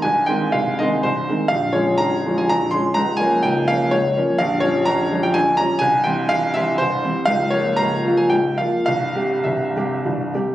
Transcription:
X:1
M:3/4
L:1/16
Q:1/4=122
K:Bbdor
V:1 name="Grand piano"
a2 g2 f2 e2 c4 | f2 d2 b3 a b2 c'2 | b2 a2 g2 f2 d4 | [K:Cphr] f2 d2 b3 g a2 b2 |
a2 g2 f2 =e2 c4 | f2 d2 b3 a g2 f2 | f4 =e4 z4 |]
V:2 name="Grand piano" clef=bass
[C,,,C,,]2 [E,A,C]2 [C,,,C,,]2 [E,A,C]2 [C,,,C,,]2 [E,A,C]2 | [B,,,,B,,,]2 [F,A,D]2 [B,,,,B,,,]2 [F,A,D]2 [B,,,,B,,,]2 [F,A,D]2 | [D,,,D,,]2 [F,B,D]2 [D,,,D,,]2 [F,B,D]2 [D,,,D,,]2 [F,B,D]2 | [K:Cphr] [B,,,,B,,,]2 [F,G,D]2 [B,,,,B,,,]2 [F,G,D]2 [B,,,,B,,,]2 [F,G,D]2 |
[C,,,C,,]2 [=E,G,C]2 [C,,,C,,]2 [E,G,C]2 [C,,,C,,]2 [E,G,C]2 | [D,,,D,,]2 [F,B,F]2 [D,,,D,,]2 [F,B,F]2 [D,,,D,,]2 [F,B,F]2 | [C,,,C,,]2 [C,G,G]2 [C,,,C,,]2 [C,G,G]2 [C,,,C,,]2 [C,G,G]2 |]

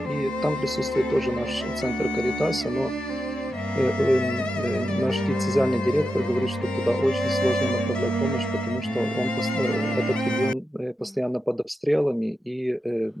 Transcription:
X:1
M:4/4
L:1/16
Q:1/4=68
K:Gdor
V:1 name="Cello"
c4 A c d e ^f4 d4 | e6 d B c6 B2 | d4 e4 f6 g2 |]
V:2 name="Cello"
C8 A,4 D2 C2 | B,2 A,2 G,8 B,2 C2- | C4 B,4 A,2 C2 D2 C2 |]
V:3 name="Cello"
A,4 C4 D2 D6 | C4 B,4 A,4 G,2 A,2 | B,8 C8 |]
V:4 name="Cello" clef=bass
D,,16 | G,,16- | G,,8 A,,8 |]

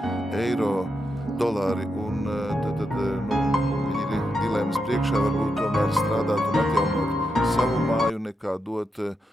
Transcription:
X:1
M:2/4
L:1/16
Q:"Swing 16ths" 1/4=74
K:F#
V:1 name="Grand piano"
f8- | f4 [Gcg]2 [Aa]2 | [K:Db] [Aa] [cc']2 [dd']2 [Bb]2 [cc']- | [cc'] [dd']2 [ee'] [dd'] [cc']2 [dd'] |
[Bb] [cc']3 [Bb] [cc']2 [dd'] |]
V:2 name="Grand piano" clef=bass
[F,,A,]2 [C,A,C]2 C,,2 [C,A,C]2 | [F,,A,]2 [E,,,E,,]2 [D,,,D,,]2 B,,,2 | [K:Db] [D,,D,]2 [F,A,D]2 [A,,,A,,]2 [F,A,D]2 | [D,,D,]2 [F,A,D]2 [A,,,A,,]2 [F,A,D]2 |
[E,,E,]2 [E,=G,D]2 [B,,,B,,]2 [E,G,D]2 |]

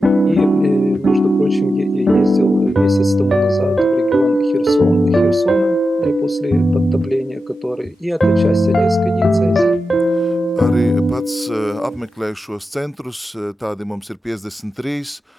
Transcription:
X:1
M:4/4
L:1/16
Q:"Swing 16ths" 1/4=88
K:G
V:1 name="Tine electric piano"
[G,CDEB]2 [G,CDEF]3 z [G,CDEF]6 [G,_B,=B,DEA]4 | B3 [Fd]3 [Ec]2 [DB]3 [DA]3 [=Fd]2 | [Ec]3 [DB]8- [DB]3 z2 | [Ec]3 [A=f]3 [Ge]2 [=Fd]2 [Ec]4 [DB]2- |
[DB]6 z8 z2 |]
V:2 name="Tine electric piano" clef=bass
z16 | [G,,G,D]6 z6 [G,,=F,B,]2 z2 | z6 [G,,E,B,]2 z8 | [G,,=F,A,]6 [G,,E,A,]2 z6 [G,,E,B,]2 |
z16 |]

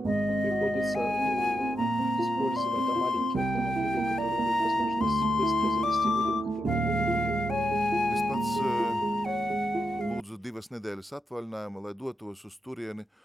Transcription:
X:1
M:4/4
L:1/16
Q:1/4=72
K:Ebm
V:1 name="Flute"
e4 a4 b4 =c'4 | =g4 b4 =c'4 =d'3 z | f4 a4 b4 g3 f |]
V:2 name="Grand piano"
[A,,,A,,] =C G C e C G C B,, C F C =d C F C | =C,, B, =E B, =d B, E B, =D,, =A, E A, d A, E A, | [E,,,E,,] A, F A, d A, F A, B,, A, F A, d A, F A, |]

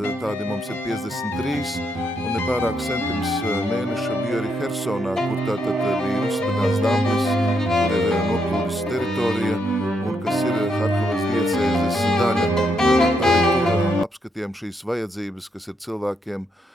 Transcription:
X:1
M:3/4
L:1/16
Q:1/4=141
K:Cm
V:1 name="Violin"
f2 e4 f2 g2 b2 | a2 f4 g2 a2 c'2 | g2 f4 g2 f2 d2 | d4 c6 z2 |
e2 e2 e2 e2 e2 e2 | e2 e2 e2 e2 e2 e2 | d4 d4 d2 c2 | =B4 B6 z2 |
c4 e8 | d8 c4 | c4 d4 d4 |]
V:2 name="Violin"
G2 G2 G2 G2 G2 G2 | A2 A2 A2 A2 A2 A2 | G4 A4 G4 | G4 G6 z2 |
F2 E2 G2 F2 G2 B2 | c2 B2 A2 G2 F3 E | F2 B2 A3 G F3 E | E4 D4 z4 |
F2 E2 G2 F2 G2 B2 | A2 F2 A2 G2 A2 c2 | G2 F2 A2 G2 F2 D2 |]
V:3 name="Viola"
C2 C2 C2 C2 C2 C2 | C2 C2 C2 C2 C2 C2 | C4 D4 D4 | E4 F2 E4 F2 |
z4 E4 C4- | C12- | C4 A,8 | G,4 G,2 =B,2 G,2 F,2 |
E4 E4 D4 | C4 B,4 A,4 | C4 F,8 |]
V:4 name="Cello" clef=bass
C,2 C,2 C,2 C,2 C,2 C,2 | F,,2 F,,2 F,,2 F,,2 F,,2 F,,2 | E,,4 F,,4 G,,4 | C,8- C,2 z2 |
C,4 C,4 C,4 | A,,4 A,,4 A,,4 | F,,12 | G,,8- G,,2 z2 |
C,4 A,,4 G,,4 | F,,4 G,,4 F,,4 | E,,4 F,,4 G,,4 |]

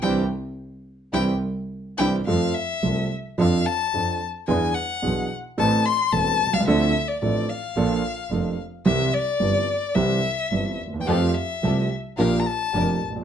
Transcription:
X:1
M:4/4
L:1/16
Q:1/4=109
K:F
V:1 name="Violin"
g2 z6 g2 z4 g2 | f2 e4 z2 f2 a4 z2 | ^g2 _g4 z2 a2 c'2 a3 f | e3 d d2 f8 z2 |
e2 d6 e6 z3/2 g/2 | f3/2 f/2 e4 z2 f3/2 b/2 a4 z2 |]
V:2 name="String section"
[DEG]2 z6 [DEG]2 z4 [DEG]2 | z16 | z16 | z16 |
z16 | [FGA]2 z2 [FGA]2 z2 [DGB]2 z2 [DGB]2 z2 |]
V:3 name="Grand piano" clef=bass
[E,G,C]2 z6 [E,G,C]2 z4 [E,G,C]2 | [F,,F,A,CA]2 z2 [C,,C,F,A,CA]2 z2 [F,,F,CDA]2 z2 [F,,F,CDA]2 z2 | [E,,E,=B,D^G]2 z2 [=B,,,=B,,E,B,DG]2 z2 [A,,,A,,E,A,CA]2 z2 [E,,,E,,E,A,CA]2 z/2 B,,,/2 C,,/2 _D,,/2 | [D,,D,F,CDA]2 z2 [A,,,A,,F,CDA]2 z2 [B,,,B,,F,B,DA]2 z2 [F,,,F,,F,B,DA]2 z2 |
[C,,C,E,G,CG]2 z2 [G,,,G,,E,G,CG]2 z2 [C,,C,E,G,CG]2 z2 [G,,,G,,E,G,CG]2 z/2 D,,/2 _E,,/2 =E,,/2 | [F,,F,A,CG]2 z2 [C,,C,F,A,CG]2 z2 [B,,,B,,F,B,DG]2 z2 [F,,,F,,F,B,DG]2 z/2 A,,,/2 B,,,/2 z/2 |]
V:4 name="Double bass" clef=bass
C,,2 z6 C,,2 z4 C,,2 | F,,2 z2 C,,2 z2 F,,2 z2 F,,2 z2 | E,,2 z2 =B,,,2 z2 A,,,2 z2 E,,,2 C,,2 | D,,2 z2 A,,,2 z2 B,,,2 z2 F,,,2 z2 |
C,,2 z2 G,,,2 z2 C,,2 z2 G,,,2 _E,,2 | F,,2 z2 C,,2 z2 B,,,2 z2 F,,,2 B,,,2 |]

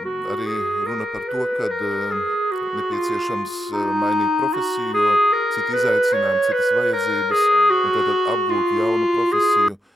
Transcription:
X:1
M:6/8
L:1/8
Q:3/8=49
K:F#
V:1 name="Clarinet"
F G A B A G | F E z D2 F | [K:Abdor] A B c d c B | A G2 F2 A |]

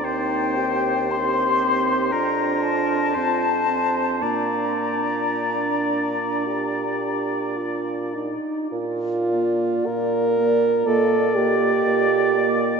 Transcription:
X:1
M:4/4
L:1/8
Q:1/4=56
K:Bb
V:1 name="Flute"
g2 c'2 b a3 | b6 z2 | z d2 d e e2 e |]
V:2 name="Oboe"
c4 B2 c2 | d6- d z | z4 d4 |]
V:3 name="French horn"
C2 C2 D2 C C | B,2 D2 G2 F E | F2 B2 A G3 |]
V:4 name="Clarinet"
E G G2 F2 F2 | D6- D z | z B,2 B, B, B,2 B, |]
V:5 name="Bassoon" clef=bass
E,,4 F,,2 F,,2 | B,,6- B,, z | B,,2 B,,2 B,,2 B,,2 |]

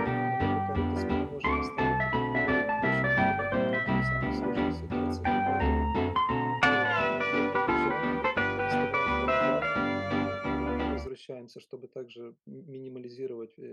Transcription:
X:1
M:4/4
L:1/16
Q:"Swing" 1/4=173
K:Gmix
V:1 name="Pedal steel guitar"
G8 z8 | d'4 a2 e2 b2 e2 d2 a2 | e2 d2 g2 d2 c2 e2 e4 | z12 g4 |
_b6 c'2 b4 a4 | z16 | z16 | z16 |]
V:2 name="Electric slide guitar"
z16 | z16 | z16 | z16 |
z12 [d^f]2 [Be]2- | [Be]2 [Bd]4 [GB]2 [FA]2 [GB]4 [Ac]2 | [Bd]2 [GB]4 [Bd]4 [ce]4 [df]2- | [df]12- [df]2 z2 |]
V:3 name="Fiddle"
z16 | z16 | z16 | z16 |
z12 d2 B2- | B2 B4 G2 F2 G4 A2 | B2 G4 B4 B4 d2- | d12- d2 z2 |]
V:4 name="Upright piano"
z8 z2 [G,B,DFG]2 z4 | z8 z2 [A,CD^FA]2 z4 | [_B,CEG_B]8- [B,CEGB]2 z6 | z2 [B,DFGB]2 z8 z2 [CD^FAc]2 |
z12 [CD^FAc]2 z2 | [B,DFGB]8- [B,DFGB]2 z6 | [B,DFGB]2 z12 z2 | z8 z2 [B,DFGB]2 z4 |]
V:5 name="Hollow-body jazz guitar"
[D,F,B,DG]2 z2 [D,F,B,DG] z3 [D,F,B,DG]2 z2 [D,F,B,DG] z3 | [D,A,C^FA]2 z2 [D,A,CFA] z3 [D,A,CFA]2 z2 [D,A,CFA] z3 | [C,G,_B,EG]2 z2 [C,G,B,EG] z3 [C,G,B,EG]2 z2 [C,G,B,EG] z3 | [D,F,B,DG]2 z2 [D,F,B,DG] z3 [D,F,B,DG]2 z2 [D,F,B,DG] z3 |
[D,A,C^FA]2 z2 [D,A,CFA] z3 [D,A,CFA]2 z2 [D,A,CFA] z3 | [D,F,B,DG]2 z2 [D,F,B,DG] z3 [D,F,B,DG]2 z2 [D,F,B,DG] z3 | [D,F,B,DG]2 z2 [D,F,B,DG] z3 [D,F,B,DG]2 z2 [D,F,B,DG] z3 | [D,F,B,DG]2 z2 [D,F,B,DG] z3 [D,F,B,DG]2 z2 [D,F,B,DG] z3 |]
V:6 name="Upright bass" clef=bass
B,,4 G,,4 F,,4 E,,2 z2 | D,,2 z2 C,,4 B,,,4 A,,,4 | C,,4 G,,,4 _B,,,4 C,,4 | D,,4 E,,4 F,,4 G,,4 |
D,,4 ^F,,2 z2 B,,4 A,,4 | G,,,8 D,,8 | G,,,8 D,,8 | G,,,8 D,,8 |]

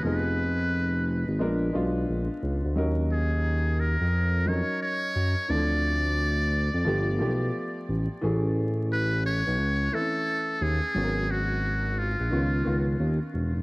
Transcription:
X:1
M:4/4
L:1/16
Q:"Swing 16ths" 1/4=88
K:D#m
V:1 name="Muted trumpet"
_c8 z8 | z2 G4 A4 c2 c4 | =d12- d2 z2 | z4 B2 c4 =A4 G2- |
G2 F4 E6 z4 |]
V:2 name="Grand piano"
[=F,_C_E_A]8 [G,B,=D^A]2 [G,B,D^E]6 | [F,CDA]8 z2 [F,CDA]6 | [=E,=F,=C=D=A]8 [F,=A,B,=G]2 [F,A,^A,B,G]6 | [=E,=A,CG]8 z2 [E,A,^B,C=E]6 |
[F,B,CGA]8 [D,B,CE]2 [D,B,CE]6 |]
V:3 name="Analog synth bass" clef=bass
=F,,,6- F,,, _A,,, ^A,,,2 B,,,2 A,,, z C,, =D,, | D,,6- D,, E,,4 z3 F,, z | =D,,6- D,, =F,, =G,,,2 B,,,2 z2 =A,,, z | =A,,,6- A,,, B,,, C,,2 z4 D,, z |
G,,,6- G,,, A,,, C,,2 C,,2 D,, z =E,,, ^E,,, |]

